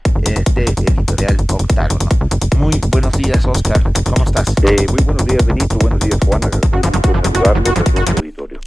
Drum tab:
HH |x-xxx-xxx-xxxxxx|x-xxx-xxx-xxxxxx|x-xxx-xxx-xxxxxx|x-xxx-xxx-xxxxxx|
BD |o---o---o---o---|o---o---o---o---|o---o---o---o---|o---o---o---o---|

HH |x-xxx-xxx-xxxxxx|
BD |o---o---o---o---|